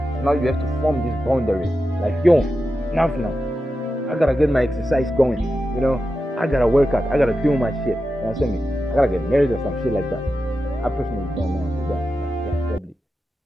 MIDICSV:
0, 0, Header, 1, 5, 480
1, 0, Start_track
1, 0, Key_signature, -1, "major"
1, 0, Tempo, 750000
1, 1528, Time_signature, 4, 2, 24, 8
1, 8179, End_track
2, 0, Start_track
2, 0, Title_t, "Soft synth lead"
2, 0, Program_c, 0, 80
2, 0, Note_on_c, 0, 77, 106
2, 94, Note_on_c, 0, 74, 99
2, 103, Note_off_c, 0, 77, 0
2, 335, Note_on_c, 0, 76, 103
2, 345, Note_off_c, 0, 74, 0
2, 576, Note_on_c, 0, 77, 110
2, 585, Note_off_c, 0, 76, 0
2, 815, Note_on_c, 0, 76, 102
2, 825, Note_off_c, 0, 77, 0
2, 1289, Note_off_c, 0, 76, 0
2, 1293, Note_on_c, 0, 74, 89
2, 1514, Note_off_c, 0, 74, 0
2, 1535, Note_on_c, 0, 74, 106
2, 2014, Note_on_c, 0, 72, 99
2, 2024, Note_off_c, 0, 74, 0
2, 2931, Note_on_c, 0, 77, 73
2, 2941, Note_off_c, 0, 72, 0
2, 2976, Note_on_c, 0, 76, 102
2, 2985, Note_off_c, 0, 77, 0
2, 3454, Note_on_c, 0, 79, 110
2, 3463, Note_off_c, 0, 76, 0
2, 3696, Note_on_c, 0, 77, 99
2, 3706, Note_off_c, 0, 79, 0
2, 3932, Note_off_c, 0, 77, 0
2, 3935, Note_on_c, 0, 74, 94
2, 4176, Note_on_c, 0, 76, 101
2, 4186, Note_off_c, 0, 74, 0
2, 4416, Note_on_c, 0, 77, 103
2, 4425, Note_off_c, 0, 76, 0
2, 4652, Note_off_c, 0, 77, 0
2, 4659, Note_on_c, 0, 76, 100
2, 5108, Note_off_c, 0, 76, 0
2, 5136, Note_on_c, 0, 74, 91
2, 5356, Note_off_c, 0, 74, 0
2, 5378, Note_on_c, 0, 74, 102
2, 5855, Note_on_c, 0, 72, 100
2, 5865, Note_off_c, 0, 74, 0
2, 6812, Note_off_c, 0, 72, 0
2, 6815, Note_on_c, 0, 77, 98
2, 7266, Note_off_c, 0, 77, 0
2, 7293, Note_on_c, 0, 79, 97
2, 7383, Note_off_c, 0, 79, 0
2, 7533, Note_on_c, 0, 77, 106
2, 8018, Note_on_c, 0, 74, 105
2, 8027, Note_off_c, 0, 77, 0
2, 8179, Note_off_c, 0, 74, 0
2, 8179, End_track
3, 0, Start_track
3, 0, Title_t, "FM electric piano"
3, 0, Program_c, 1, 5
3, 0, Control_c, 1, 64, 127
3, 0, Note_on_c, 1, 60, 66
3, 0, Note_on_c, 1, 62, 62
3, 0, Note_on_c, 1, 65, 65
3, 0, Note_on_c, 1, 69, 74
3, 1014, Note_off_c, 1, 60, 0
3, 1022, Note_off_c, 1, 62, 0
3, 1028, Note_off_c, 1, 65, 0
3, 1036, Note_off_c, 1, 69, 0
3, 1044, Note_on_c, 1, 59, 69
3, 1051, Note_on_c, 1, 62, 60
3, 1056, Control_c, 1, 64, 0
3, 1058, Note_on_c, 1, 65, 61
3, 1064, Note_on_c, 1, 68, 71
3, 1181, Control_c, 1, 64, 127
3, 1513, Note_on_c, 1, 58, 72
3, 1519, Note_off_c, 1, 62, 0
3, 1526, Note_off_c, 1, 59, 0
3, 1527, Note_on_c, 1, 62, 59
3, 1533, Note_off_c, 1, 65, 0
3, 1536, Note_off_c, 1, 68, 0
3, 1536, Control_c, 1, 64, 0
3, 1541, Note_on_c, 1, 64, 64
3, 1556, Note_on_c, 1, 67, 75
3, 1653, Control_c, 1, 64, 127
3, 3415, Note_off_c, 1, 58, 0
3, 3422, Note_off_c, 1, 62, 0
3, 3429, Note_off_c, 1, 64, 0
3, 3435, Note_on_c, 1, 57, 67
3, 3437, Note_off_c, 1, 67, 0
3, 3448, Note_on_c, 1, 60, 61
3, 3457, Control_c, 1, 64, 0
3, 3463, Note_on_c, 1, 52, 61
3, 3478, Note_on_c, 1, 67, 74
3, 3566, Control_c, 1, 64, 127
3, 5336, Note_off_c, 1, 57, 0
3, 5343, Note_off_c, 1, 60, 0
3, 5350, Note_off_c, 1, 52, 0
3, 5351, Note_on_c, 1, 60, 67
3, 5357, Note_off_c, 1, 67, 0
3, 5365, Note_on_c, 1, 62, 65
3, 5376, Control_c, 1, 64, 0
3, 5380, Note_on_c, 1, 65, 59
3, 5394, Note_on_c, 1, 67, 76
3, 5504, Control_c, 1, 64, 127
3, 7254, Note_off_c, 1, 60, 0
3, 7261, Note_off_c, 1, 62, 0
3, 7269, Note_off_c, 1, 65, 0
3, 7274, Note_on_c, 1, 60, 70
3, 7276, Note_off_c, 1, 67, 0
3, 7287, Note_on_c, 1, 62, 60
3, 7296, Control_c, 1, 64, 0
3, 7303, Note_on_c, 1, 65, 61
3, 7317, Note_on_c, 1, 69, 73
3, 7419, Control_c, 1, 64, 127
3, 8179, Note_off_c, 1, 60, 0
3, 8179, Note_off_c, 1, 62, 0
3, 8179, Note_off_c, 1, 65, 0
3, 8179, Note_off_c, 1, 69, 0
3, 8179, End_track
4, 0, Start_track
4, 0, Title_t, "Analog synth pad"
4, 0, Program_c, 2, 89
4, 0, Note_on_c, 2, 50, 83
4, 0, Note_on_c, 2, 60, 77
4, 0, Note_on_c, 2, 65, 96
4, 1033, Note_off_c, 2, 65, 0
4, 1034, Note_off_c, 2, 60, 0
4, 1049, Note_on_c, 2, 59, 70
4, 1050, Note_on_c, 2, 68, 88
4, 1502, Note_off_c, 2, 50, 0
4, 1524, Note_off_c, 2, 59, 0
4, 1524, Note_off_c, 2, 68, 0
4, 1527, Note_on_c, 2, 48, 82
4, 1527, Note_on_c, 2, 64, 91
4, 1529, Note_on_c, 2, 58, 74
4, 3428, Note_off_c, 2, 48, 0
4, 3429, Note_off_c, 2, 58, 0
4, 3429, Note_off_c, 2, 64, 0
4, 3451, Note_on_c, 2, 52, 78
4, 3452, Note_on_c, 2, 57, 76
4, 3452, Note_on_c, 2, 67, 92
4, 5350, Note_off_c, 2, 52, 0
4, 5351, Note_off_c, 2, 57, 0
4, 5351, Note_off_c, 2, 67, 0
4, 5367, Note_on_c, 2, 50, 82
4, 5368, Note_on_c, 2, 60, 78
4, 5368, Note_on_c, 2, 67, 91
4, 7269, Note_off_c, 2, 60, 0
4, 7269, Note_off_c, 2, 67, 0
4, 7287, Note_on_c, 2, 65, 92
4, 7289, Note_on_c, 2, 60, 75
4, 8179, Note_off_c, 2, 50, 0
4, 8179, Note_off_c, 2, 60, 0
4, 8179, Note_off_c, 2, 65, 0
4, 8179, End_track
5, 0, Start_track
5, 0, Title_t, "808-style bass"
5, 0, Program_c, 3, 38
5, 0, Note_on_c, 3, 38, 115
5, 302, Note_off_c, 3, 38, 0
5, 328, Note_on_c, 3, 38, 99
5, 1023, Note_off_c, 3, 38, 0
5, 1049, Note_on_c, 3, 41, 110
5, 1509, Note_off_c, 3, 41, 0
5, 1529, Note_on_c, 3, 28, 116
5, 2223, Note_off_c, 3, 28, 0
5, 2730, Note_on_c, 3, 34, 102
5, 3424, Note_off_c, 3, 34, 0
5, 3451, Note_on_c, 3, 29, 115
5, 3910, Note_off_c, 3, 29, 0
5, 4170, Note_on_c, 3, 29, 99
5, 5343, Note_off_c, 3, 29, 0
5, 5370, Note_on_c, 3, 34, 112
5, 6543, Note_off_c, 3, 34, 0
5, 6569, Note_on_c, 3, 34, 111
5, 7263, Note_off_c, 3, 34, 0
5, 7292, Note_on_c, 3, 38, 107
5, 7985, Note_off_c, 3, 38, 0
5, 8012, Note_on_c, 3, 38, 102
5, 8179, Note_off_c, 3, 38, 0
5, 8179, End_track
0, 0, End_of_file